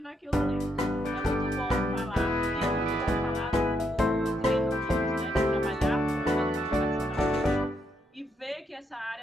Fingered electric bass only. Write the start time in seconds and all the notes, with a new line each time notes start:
0.33 G1
0.79 A1
1.24 G1
1.70 B1
2.16 E1
2.61 G#1
3.08 F#1
3.53 G#1
3.98 A1
4.44 C2
4.90 E2
5.35 C#2
5.82 D2
6.26 E2
6.73 D2
6.98 B1
7.18 F#1
7.45 G1